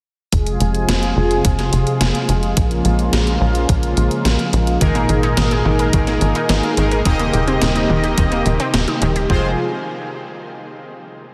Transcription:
0.32 analog synth bass F1, analog synth pad C3 F3 G#3 F4 G#4, kick, closed hi-hat
0.47 closed hi-hat
0.60 analog synth bass F1, closed hi-hat
0.75 closed hi-hat
0.89 analog synth bass F1, snare, closed hi-hat
1.03 closed hi-hat
1.17 analog synth bass F1
1.31 closed hi-hat
1.45 analog synth bass F1, kick, closed hi-hat
1.59 snare, closed hi-hat
1.72 analog synth bass F1, closed hi-hat
1.87 closed hi-hat
2.01 analog synth bass F1, snare, closed hi-hat
2.15 closed hi-hat
2.29 analog synth bass F1, closed hi-hat
2.43 closed hi-hat
2.57 analog synth bass A#1, analog synth pad C#3 F3 A#3 F4, kick, closed hi-hat
2.71 closed hi-hat
2.85 analog synth bass A#1, closed hi-hat
2.99 closed hi-hat
3.13 analog synth bass A#1, snare, closed hi-hat
3.27 closed hi-hat
3.41 analog synth bass A#1
3.55 closed hi-hat
3.69 analog synth bass A#1, kick, closed hi-hat
3.83 closed hi-hat
3.97 analog synth bass A#1, closed hi-hat
4.11 closed hi-hat
4.25 analog synth bass A#1, snare, closed hi-hat
4.39 closed hi-hat
4.53 analog synth bass A#1, closed hi-hat
4.67 closed hi-hat
4.81 analog synth bass G#1, analog synth pad A#2 D#3 D#4 G#4, synth arpeggio sound D#3, analog polysynth G#3 A#3 D#4 G#4 A#4, kick, closed hi-hat
4.95 synth arpeggio sound A#3, closed hi-hat
5.09 analog synth bass G#1, synth arpeggio sound D#3, closed hi-hat
5.23 synth arpeggio sound D#4, closed hi-hat
5.37 analog synth bass G#1, synth arpeggio sound D#3, snare, closed hi-hat
5.51 synth arpeggio sound G#4, closed hi-hat
5.65 analog synth bass G#1, synth arpeggio sound D#3
5.79 synth arpeggio sound A#4, closed hi-hat
5.93 analog synth bass G#1, synth arpeggio sound D#3, kick, closed hi-hat
6.07 synth arpeggio sound A#3, snare, closed hi-hat
6.21 analog synth bass G#1, synth arpeggio sound D#3, closed hi-hat
6.35 synth arpeggio sound D#4, closed hi-hat
6.49 analog synth bass G#1, synth arpeggio sound D#3, snare, closed hi-hat
6.63 synth arpeggio sound G#4, closed hi-hat
6.77 analog synth bass G#1, synth arpeggio sound D#3, analog polysynth G#3 A#3 D#4 G#4 A#4, closed hi-hat
6.91 synth arpeggio sound A#4, closed hi-hat
7.05 analog synth bass D#1, analog synth pad C3 G3 A#3 D#4 G4, synth arpeggio sound D#3, analog polysynth A#3 C4 D#4 G4 D#5, kick, closed hi-hat
7.19 synth arpeggio sound A#3, closed hi-hat
7.34 analog synth bass D#1, synth arpeggio sound D#3, closed hi-hat
7.48 synth arpeggio sound C4, closed hi-hat
7.62 analog synth bass D#1, synth arpeggio sound D#3, snare, closed hi-hat
7.76 synth arpeggio sound D#4, closed hi-hat
7.90 analog synth bass D#1, synth arpeggio sound D#3
8.04 synth arpeggio sound G4, closed hi-hat
8.18 analog synth bass D#1, synth arpeggio sound D#3, kick, closed hi-hat
8.32 synth arpeggio sound A#3, closed hi-hat
8.46 analog synth bass D#1, synth arpeggio sound D#3, closed hi-hat
8.60 synth arpeggio sound C4, closed hi-hat
8.74 analog synth bass D#1, synth arpeggio sound D#3, snare, closed hi-hat
8.88 synth arpeggio sound D#4, closed hi-hat
9.02 analog synth bass D#1, synth arpeggio sound D#3, closed hi-hat
9.16 synth arpeggio sound G4, closed hi-hat
9.30 analog synth bass F1, analog synth pad C3 F3 G#3 F4 G#4, synth arpeggio sound F3, analog polysynth G#3 C4 F4 G#4 C5, kick

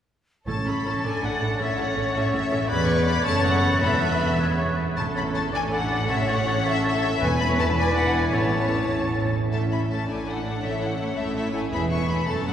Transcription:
0.47 double bass section A1, timpani A2, cello section A2, french horn section A3 C#4, viola section C#4 A4, violin section A4 A5, oboe C#5, flute A6
0.66 double bass section A1, cello section A2, viola section C#4 A4, violin section B5
0.85 double bass section A1, cello section A2, viola section C#4 A4, violin section A5
1.04 double bass section A1, cello section A2, viola section D4 A4, french horn section D4, oboe D5, violin section G#5
1.23 double bass section A1, cello section A2, viola section D4 A4, violin section F#5
1.41 double bass section A1, cello section A2, viola section D4 A4
1.60 double bass section A1, cello section A2, viola section C#4 A4, french horn section C#4, violin section C#5 E5, oboe C#5
1.78 double bass section A1, cello section A2, viola section C#4 A4, violin section F#5
1.96 double bass section A1, cello section A2, viola section C#4 A4
2.15 double bass section A1, cello section A2, viola section C#4 A4, violin section E5
2.33 double bass section A1, cello section A2, viola section C#4 A4, violin section E5
2.51 double bass section A1, cello section A2, viola section C#4 A4
2.68 double bass section E1, cello section E2, french horn section G#3 B3, viola section B3 G#4, oboe B4, violin section D5 B5, flute G#6
2.87 violin section C#6
3.06 violin section B5
3.24 double bass section F#1, cello section F#2, viola section A3 A4, french horn section A3 C#4, violin section C#5 A5, oboe C#5, flute A6
3.43 violin section F#5
3.81 double bass section E1, timpani E2, cello section E2, french horn section A3 B3, viola section B3 A4, oboe B4, violin section E5 B5
4.39 french horn section G#3 B3, viola section B3 G#4, oboe B4, flute G#6
4.58 oboe C#5
4.77 oboe B4
4.96 double bass section A1, timpani A2, cello section A2, french horn section A3 C#4, viola section C#4 A4, violin section A4 A5, oboe C#5, flute A6
5.15 oboe C#5, violin section B5, flute A6
5.33 oboe C#5, violin section A5, flute A6
5.53 viola section D4, french horn section D4, oboe D5, violin section G#5, flute A6
5.72 oboe D5, violin section F#5, flute A6
5.91 oboe D5, flute A6
6.09 timpani A2, french horn section C#4, viola section C#4, violin section C#5 E5, oboe C#5, flute A6
6.28 oboe C#5, violin section F#5, flute A6
6.46 oboe C#5, flute A6
6.65 violin section A4 E5, oboe C#5, flute A6
6.83 oboe C#5, violin section E5, flute A6
7.02 oboe C#5, flute A6
7.20 double bass section E1, timpani E2, cello section E2, viola section B3 B4, french horn section B3 E4, oboe B4, violin section B4 G#5, flute B6
7.40 violin section B5
7.49 oboe C#5
7.59 violin section A5
7.76 viola section D4, french horn section D4, oboe D5, violin section G#5, flute B6
7.96 violin section F#5
8.15 violin section G#5
8.34 double bass section A1, cello section A2, french horn section C#4, viola section C#4 A4, oboe C#5, violin section C#5 A5, flute A6
9.51 double bass section A1, cello section A2, viola section A3 C#4, french horn section C#4 E4, violin section A4 E5 A5
9.70 viola section A3 C#4, violin section A4 E5 B5
9.89 viola section A3 C#4, violin section A4 E5 A5
10.07 double bass section A1, cello section A2, viola section A3 D4, french horn section A3 D4, violin section A4 D5 G#5
10.25 viola section A3 D4, violin section A4 D5 F#5
10.44 viola section A3 D4, violin section A4 D5
10.61 double bass section A1, cello section A2, timpani A2, viola section A3 E4, french horn section C#4, violin section A4 C#5 E5
10.80 viola section A3 E4, violin section A4 C#5 F#5
10.98 viola section A3 E4, violin section A4 C#5
11.17 double bass section A1, cello section A2, viola section A3 E4, violin section A4 C#5 E5
11.35 viola section A3 E4, violin section A4 C#5 E5
11.53 viola section A3 E4, violin section A4 C#5 G#5
11.71 double bass section E1, cello section E2, timpani E2, french horn section G#3 B3, viola section B3 E4, violin section G#4 E5 B5
11.90 viola section B3 E4, violin section G#4 E5 C#6
12.09 viola section B3 E4, violin section G#4 E5 B5
12.27 double bass section F#1, cello section F#2, viola section A3 A4, french horn section A3 C#4, violin section A4 C#5 A5
12.47 viola section A3 A4, violin section A4 C#5 F#5

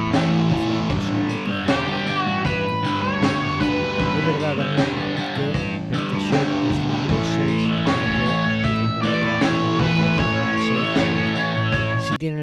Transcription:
Already playing: fingered electric bass E2
0.11 distorted electric guitar A2 E3 A3, snare, open hi-hat, tambourine
0.33 tambourine
0.50 fingered electric bass E2, distorted electric guitar A2 E3 A3, kick
0.69 distorted electric guitar E3 A3
0.88 fingered electric bass A1, distorted electric guitar G2 D3 G3, kick, open hi-hat
1.29 tambourine
1.46 distorted electric guitar D3 G3
1.66 fingered electric bass E1, distorted electric guitar G2 D3 G3, lead electric guitar G4, snare, open hi-hat, tambourine
1.85 distorted electric guitar D3 G3, tambourine
2.05 distorted electric guitar G2 D3 G3, tambourine
2.19 lead electric guitar F#4
2.26 fingered electric bass A1, muted distorted electric guitar stroke, tambourine
2.45 lead electric guitar B4, kick, open hi-hat, tambourine
2.83 distorted electric guitar G2 D3 G3, tambourine
3.02 fingered electric bass D2, lead electric guitar C#5, muted distorted electric guitar stroke, tambourine
3.21 distorted electric guitar G2 D3 G3, snare, open hi-hat, tambourine
3.44 tambourine
3.60 fingered electric bass D2, distorted electric guitar G2 D3 G3, lead electric guitar B4, kick, tambourine
3.79 distorted electric guitar D3 G3
3.98 fingered electric bass A1, distorted electric guitar G2 D3 G3, kick, open hi-hat
4.20 tambourine
4.40 tambourine
4.57 distorted electric guitar D3 G3
4.76 fingered electric bass E1, distorted electric guitar G2 D3 G3, snare, open hi-hat, tambourine
4.96 distorted electric guitar D3 G3, tambourine
5.15 distorted electric guitar G2 D3 G3, tambourine
5.36 fingered electric bass A1, muted distorted electric guitar stroke, tambourine
5.54 kick, open hi-hat, tambourine
5.92 distorted electric guitar G2 D3 G3, tambourine
6.12 fingered electric bass D2, muted distorted electric guitar stroke, tambourine
6.30 distorted electric guitar G2 D3 G3, snare, open hi-hat, tambourine
6.70 fingered electric bass D2, distorted electric guitar G2 D3 G3, kick, tambourine
6.89 distorted electric guitar D3 G3, tambourine
7.08 fingered electric bass A1, distorted electric guitar A2 E3 A3, kick, open hi-hat
7.48 tambourine
7.66 distorted electric guitar E3 A3
7.86 fingered electric bass F#1, distorted electric guitar A2 E3 A3, lead electric guitar C#5, snare, open hi-hat, tambourine
8.06 distorted electric guitar E3 A3, tambourine
8.25 distorted electric guitar A2 E3 A3, tambourine
8.45 fingered electric bass A1, muted distorted electric guitar stroke, tambourine
8.64 lead electric guitar E5, kick, open hi-hat, tambourine
9.02 distorted electric guitar A2 E3, lead electric guitar D5, tambourine
9.06 distorted electric guitar A3
9.23 fingered electric bass E2, muted distorted electric guitar stroke, tambourine
9.41 distorted electric guitar A2 E3 A3, lead electric guitar C#5, snare, open hi-hat, tambourine
9.61 tambourine
9.79 fingered electric bass E2, distorted electric guitar A2 E3 A3, lead electric guitar B4, kick, tambourine
9.99 distorted electric guitar E3 A3, snare
10.18 fingered electric bass A1, distorted electric guitar A2 E3 A3, lead electric guitar C#5, kick, open hi-hat
10.57 tambourine
10.76 distorted electric guitar E3 A3
10.94 fingered electric bass F#1, distorted electric guitar A2 E3 A3, snare, open hi-hat, tambourine
11.13 distorted electric guitar E3 A3, tambourine
11.33 distorted electric guitar A2 E3 A3, tambourine
11.54 fingered electric bass A1, muted distorted electric guitar stroke, tambourine
11.72 kick, open hi-hat, tambourine
12.11 distorted electric guitar A2 E3, tambourine

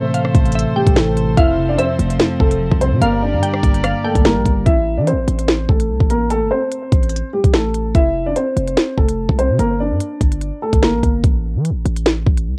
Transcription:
Already playing: tine electric piano A2 C3 E3 A3, string section A3 A4 C5, grand piano C4 C5, synth pluck E5
0.14 tine electric piano E3, synth pluck F5, closed hi-hat
0.25 cross-stick
0.35 808-style bass A1, tine electric piano A3, kick, closed hi-hat
0.46 closed hi-hat
0.52 synth pluck E5, closed hi-hat
0.59 closed hi-hat
0.76 grand piano G3 G4, tine electric piano A3, synth pluck G5
0.87 808-style bass A1, kick, closed hi-hat
0.96 tine electric piano E3, grand piano A3 A4, snare
1.17 tine electric piano C3, closed hi-hat
1.37 808-style bass F1, tine electric piano F2, string section F3 C4, grand piano E4 E5, synth pluck F5, kick, closed hi-hat
1.58 tine electric piano C3
1.69 grand piano D4 D5
1.78 tine electric piano F3, grand piano C4 C5, synth pluck E5, closed hi-hat
1.99 808-style bass F1, tine electric piano A3, closed hi-hat
2.10 closed hi-hat
2.20 snare, closed hi-hat
2.40 808-style bass F1, tine electric piano A3, grand piano A3 A4, kick
2.51 closed hi-hat
2.61 tine electric piano F3
2.72 808-style bass C2, kick
2.81 tine electric piano C3, grand piano C4 C5, closed hi-hat
2.92 808-style bass C3
3.02 808-style bass G1, tine electric piano G2, string section G3 G4 A#4 D5, grand piano A#3 A#4, synth pluck F5, closed hi-hat
3.22 tine electric piano D3, grand piano D4 D5
3.33 808-style bass G2
3.43 tine electric piano G3, synth pluck G5, closed hi-hat
3.54 cross-stick
3.63 808-style bass G1, tine electric piano A#3, kick, closed hi-hat
3.74 closed hi-hat
3.84 synth pluck F5, cross-stick, closed hi-hat
4.04 grand piano A3 A4, tine electric piano A#3, synth pluck G5
4.15 808-style bass G1, kick, closed hi-hat
4.25 tine electric piano G3, grand piano A#3 A#4, snare
4.36 808-style bass A#1
4.45 808-style bass G1, tine electric piano D3, kick, closed hi-hat
4.66 808-style bass A1, grand piano E4 E5, kick, closed hi-hat
4.97 808-style bass E3, grand piano D4 D5
5.07 grand piano C4 C5, closed hi-hat
5.13 808-style bass A1
5.28 808-style bass A1, closed hi-hat
5.39 closed hi-hat
5.48 snare, closed hi-hat
5.69 808-style bass A1, grand piano A3 A4, kick
5.80 closed hi-hat
5.89 808-style bass C2
6.00 808-style bass A1, kick
6.10 grand piano A#3 A#4, closed hi-hat
6.30 grand piano A3 A4, closed hi-hat
6.41 808-style bass G1
6.51 grand piano C4 C5
6.72 closed hi-hat
6.92 808-style bass A1, kick, closed hi-hat
7.03 closed hi-hat
7.09 closed hi-hat
7.16 closed hi-hat
7.33 grand piano G3 G4
7.44 808-style bass A1, kick, closed hi-hat
7.54 grand piano A3 A4, snare
7.74 closed hi-hat
7.95 808-style bass F1, grand piano E4 E5, kick, closed hi-hat
8.26 grand piano D4 D5
8.36 grand piano C4 C5, closed hi-hat
8.57 808-style bass F1, closed hi-hat
8.67 closed hi-hat
8.77 snare, closed hi-hat
8.98 808-style bass F1, grand piano A3 A4, kick
9.09 closed hi-hat
9.29 808-style bass C2, kick
9.39 grand piano C4 C5, closed hi-hat
9.50 808-style bass C3
9.59 808-style bass G1, grand piano A#3 A#4, closed hi-hat
9.80 grand piano D4 D5
9.91 808-style bass G2
10.00 closed hi-hat
10.21 808-style bass G1, kick, closed hi-hat
10.32 closed hi-hat
10.41 closed hi-hat
10.62 grand piano A3 A4
10.73 808-style bass G1, kick, closed hi-hat
10.83 grand piano A#3 A#4, snare
10.94 808-style bass A#1
11.03 808-style bass G1, kick, closed hi-hat
11.24 808-style bass A1, kick, closed hi-hat
11.55 808-style bass E3
11.65 closed hi-hat
11.70 808-style bass A1
11.85 808-style bass A1, closed hi-hat
11.96 closed hi-hat
12.06 snare, closed hi-hat
12.26 808-style bass A1, kick
12.37 closed hi-hat
12.47 808-style bass C2

